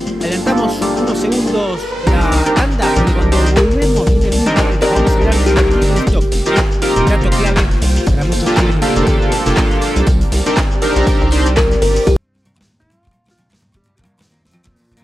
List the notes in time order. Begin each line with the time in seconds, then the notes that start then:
Already playing: F4 C5 G5 C6, riser
0.07 G2 A#3 D4 F4 G4 A4, high conga, shekere
0.21 open hi-hat, high bongo, shekere
0.31 D5, open hi-hat
0.46 A#3 D4 F4 G4 A4, high conga, shekere
0.56 high bongo, shekere
0.71 shekere
0.81 A#3 D4 F4 G4 A4, open hi-hat, high bongo, high conga
0.96 A#3 D4 F4 G4 A4, shekere
1.07 shekere
1.21 high bongo, shekere
1.32 open hi-hat, high conga
1.46 A#3 D4 F4 G4 A4, high bongo, shekere
2.07 C2 D#3 C4 D4 D#4 G4 A#4 D5, kick, closed hi-hat, tambourine, shekere
2.21 closed hi-hat, shekere
2.32 C2, snare, open hi-hat, tambourine
2.46 C4 D4 D#4 G4 A#4, closed hi-hat, shekere
2.57 kick, snare, clap, closed hi-hat, tambourine, shekere
2.71 shekere
2.82 C4 D4 D#4 G4 A#4, open hi-hat, tambourine
2.96 A#1 C4 D4 D#4 G4 A#4, closed hi-hat, shekere
3.07 kick, closed hi-hat, tambourine, shekere
3.21 C2, shekere
3.32 C4 D4 D#4 G4 C5, open hi-hat, tambourine
3.46 closed hi-hat, shekere
3.56 A#4, kick, snare, clap, closed hi-hat, tambourine, shekere
3.71 snare, closed hi-hat, shekere
3.82 G1 A#4, open hi-hat
3.96 closed hi-hat, shekere
4.07 C2 A5, kick, closed hi-hat, tambourine, shekere
4.21 snare, closed hi-hat, shekere
4.32 C2, open hi-hat
4.46 C4 D4 D#4 G4 A#4, closed hi-hat, shekere
4.57 kick, snare, clap, closed hi-hat, tambourine, shekere
4.71 shekere
4.81 C4 D4 D#4 G4 A#4, open hi-hat, tambourine
4.96 A#1 C4 D4 D#4 G4 A#4, closed hi-hat, shekere
5.07 kick, closed hi-hat, tambourine, shekere
5.21 C2, shekere
5.32 open hi-hat, tambourine
5.46 G4, snare, closed hi-hat, shekere
5.57 kick, snare, clap, closed hi-hat, tambourine, shekere
5.71 snare, closed hi-hat, shekere
5.81 G1, snare, open hi-hat, tambourine
5.96 closed hi-hat, shekere
6.07 F1 A#3 F4 G4, kick, closed hi-hat, tambourine, shekere
6.21 C5, closed hi-hat, shekere
6.31 F1, snare, open hi-hat, tambourine
6.46 C4 D#4 F4 G4 A#4, closed hi-hat, shekere
6.56 kick, snare, clap, closed hi-hat, tambourine, shekere
6.71 shekere
6.82 C4 D#4 F4 G4 A#4, open hi-hat, tambourine
6.96 D#1 C4 D#4 F4 G4 A#4 G5, closed hi-hat, shekere
7.07 kick, closed hi-hat, tambourine, shekere
7.21 F1, shekere
7.32 C4 D#4 F4 G4 C5, open hi-hat, tambourine
7.46 closed hi-hat, shekere
7.56 kick, snare, clap, closed hi-hat, tambourine, shekere
7.71 snare, closed hi-hat, shekere
7.82 C2, open hi-hat
7.96 closed hi-hat, shekere
8.06 G1 F4 G4 A4, kick, closed hi-hat, tambourine, shekere
8.21 snare, closed hi-hat, shekere
8.32 G1, open hi-hat, tambourine
8.45 A#3 D4 F4 G4 A4 D5, snare, closed hi-hat, shekere
8.56 kick, snare, clap, closed hi-hat, tambourine, shekere
8.71 shekere
8.82 A#3 D4 F4 G4 A4, open hi-hat, tambourine
8.96 F1 A#3 D4 F4 G4 A4 A5, closed hi-hat, shekere
9.07 kick, closed hi-hat, tambourine, shekere
9.22 shekere
9.32 open hi-hat, tambourine
9.46 F1 A#3 D4 F4 G4 A4, snare, closed hi-hat, shekere
9.56 kick, snare, clap, closed hi-hat, tambourine, shekere
9.71 snare, closed hi-hat, shekere
9.81 snare, open hi-hat, tambourine
9.96 C2, closed hi-hat, shekere
10.06 C2 C4 A#4 D5, kick, closed hi-hat, tambourine, shekere
10.21 closed hi-hat, shekere
10.32 C2, snare, open hi-hat, tambourine
10.46 C4 D4 D#4 G4 A#4, closed hi-hat, shekere
10.57 kick, snare, clap, closed hi-hat, tambourine, shekere
10.71 shekere
10.82 C4 D4 D#4 G4 A#4, open hi-hat, tambourine
10.96 A#1 C4 D4 D#4 G4 A#4, closed hi-hat, shekere
11.07 kick, closed hi-hat, tambourine, shekere
11.21 C2, shekere
11.31 C4 D4 D#4 G4 C5, open hi-hat, tambourine
11.46 closed hi-hat, shekere
11.56 A#4, kick, snare, clap, closed hi-hat, tambourine, shekere
11.71 snare, closed hi-hat, shekere
11.82 G1 A#4, open hi-hat
11.96 closed hi-hat, shekere
12.07 C2 G4 A5, kick, closed hi-hat, tambourine, shekere